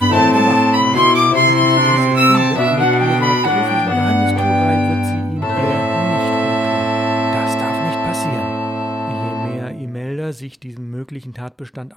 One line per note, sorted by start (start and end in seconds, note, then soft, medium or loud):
0.00 0.13 G2 medium
0.00 0.12 B3 medium
0.00 0.12 B5 loud
0.00 0.14 B5 medium
0.09 0.91 A2 medium
0.09 0.96 A2 medium
0.09 1.30 A3 medium
0.09 1.30 E4 medium
0.09 1.31 C5 medium
0.09 0.32 A5 loud
0.09 0.33 A5 loud
0.14 0.97 C4 medium
0.32 0.73 A5 loud
0.32 0.77 A5 loud
0.73 0.81 B5 medium
0.73 0.95 B5 loud
0.93 1.31 B2 medium
0.93 1.34 B2 medium
0.93 1.35 E4 medium
0.93 1.14 C6 medium
0.93 1.16 C6 loud
1.15 1.23 D6 medium
1.15 1.35 D6 loud
1.31 2.54 C3 medium
1.31 2.55 C3 medium
1.31 2.52 E4 medium
1.31 2.53 C5 medium
1.35 1.78 E4 medium
1.35 1.55 C6 loud
1.55 2.16 C6 loud
1.55 1.95 C6 loud
1.77 1.98 D4 medium
1.97 2.17 C4 medium
2.17 2.58 C4 medium
2.17 2.39 E6 loud
2.17 2.36 E6 medium
2.37 2.57 A5 medium
2.55 3.47 B2 medium
2.55 3.84 B3 medium
2.55 3.85 D4 medium
2.55 3.85 D5 medium
2.55 2.64 E5 loud
2.55 2.79 E5 loud
2.59 3.41 B2 medium
2.59 3.41 D4 medium
2.80 3.00 F#5 medium
3.00 3.06 G5 loud
3.00 3.22 G5 medium
3.21 3.46 B5 loud
3.21 3.46 B5 medium
3.44 3.86 A2 medium
3.44 3.89 A2 medium
3.44 3.94 D4 medium
3.44 3.67 F#5 medium
3.44 3.69 F#5 medium
3.67 3.89 G5 medium
3.67 3.90 G5 medium
3.86 5.11 G2 medium
3.86 5.12 G2 medium
3.86 4.34 B3 soft
3.86 4.35 D4 medium
3.86 4.36 D5 soft
3.86 4.37 F#5 medium
3.86 4.39 F#5 medium
3.92 4.39 B3 medium
4.36 5.37 B3 soft
4.36 5.14 B3 medium
4.36 5.38 D4 soft
4.36 5.38 D5 soft
4.36 5.14 G5 medium
4.36 5.13 G5 medium
5.41 9.45 A2 medium
5.41 9.93 A2 medium
5.41 9.45 C4 medium
5.41 9.45 E5 medium
5.41 9.45 A5 medium
5.49 10.00 A3 medium
5.56 10.08 C4 medium
5.63 10.14 A4 medium
5.70 10.21 C5 medium